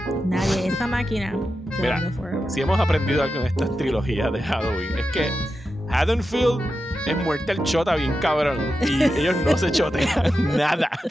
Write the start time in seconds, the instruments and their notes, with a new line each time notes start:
Already playing: upright bass A#1
0.06 grand piano A#3 C4 C#4 F4 G#4
0.16 upright bass G#1
0.32 grand piano A#3 C4 C#4 F4 G4
0.41 upright bass G1
0.56 muted upright bass stroke
0.66 upright bass F1, muted trumpet C5
0.84 muted trumpet G#4
0.91 upright bass G#1
0.96 muted trumpet A#4
1.16 upright bass A#1
1.31 grand piano G#3 C4 D4 F4 A#4
1.41 upright bass D2
1.67 upright bass C2
1.71 muted trumpet C5
1.83 muted trumpet A4
1.91 upright bass B1
1.96 muted trumpet B4
2.16 upright bass F#2
2.32 grand piano G3 C4 D4 E4 B4
2.42 upright bass E2
2.56 muted trumpet G4, muted upright bass stroke
2.66 upright bass F2, muted trumpet A4
2.91 upright bass G2, muted trumpet C5
3.06 grand piano G3 C4 D#4 F4 A4, muted trumpet B4
3.16 upright bass A2, muted trumpet C5
3.42 upright bass F2
3.56 grand piano G#3 C4 C#4 F4 A#4
3.66 upright bass A#1
3.90 upright bass C2
4.16 upright bass C#2, grand piano G#3 C4 C#4 F4 A#4
4.31 muted upright bass stroke
4.40 upright bass E2
4.59 muted trumpet G#4
4.65 upright bass D#2
4.71 muted trumpet A#4
4.90 upright bass C#2
4.95 muted trumpet C#5
5.10 muted trumpet B4
5.15 upright bass C2, grand piano G3 C#4 D#4 F4 A#4
5.20 muted trumpet C#5
5.40 upright bass A#1
5.65 upright bass G#1
5.90 upright bass D#2
6.15 upright bass F2
6.30 grand piano G#3 C4 D#4 G4 A#4, muted upright bass stroke
6.40 upright bass C3
6.59 muted trumpet F#4
6.65 upright bass A#2
6.70 muted trumpet A#4
6.90 upright bass G#2
6.95 muted trumpet C#5
7.05 grand piano G3 C#4 D#4 E4 A#4, muted trumpet B4, muted upright bass stroke
7.15 upright bass D#2
7.19 muted trumpet C#5
7.40 upright bass G2
7.57 grand piano G#2 G3 C4 D#4 F4 A#4
7.65 upright bass D#2
7.91 upright bass C2
7.95 muted trumpet G#4
8.06 grand piano G3 C4 D#4 F4 A#4, muted trumpet F#4
8.17 upright bass A#1
8.21 muted trumpet G4
8.33 muted trumpet A#3
8.42 upright bass C2, muted trumpet D#4
8.56 grand piano F#3 C#4 D#4 F4 C5, muted trumpet G4
8.67 upright bass D#2, muted trumpet F#4
8.84 muted trumpet G4
8.92 upright bass C#2, muted trumpet G#4
9.06 grand piano F#3 C4 D#4 F4 A#4, muted trumpet A#4
9.17 upright bass G#2, muted trumpet C5
9.31 grand piano F#3 C4 D#4 F4 A#4
9.42 upright bass F2
9.66 upright bass C#2, grand piano G#3 C#4 D#4 F4 C5
9.92 upright bass D#2, grand piano G#3 C#4 D#4 F4 C5
10.17 upright bass F2
10.34 muted trumpet G4
10.42 upright bass C#2, muted trumpet G#4
10.52 upright bass C2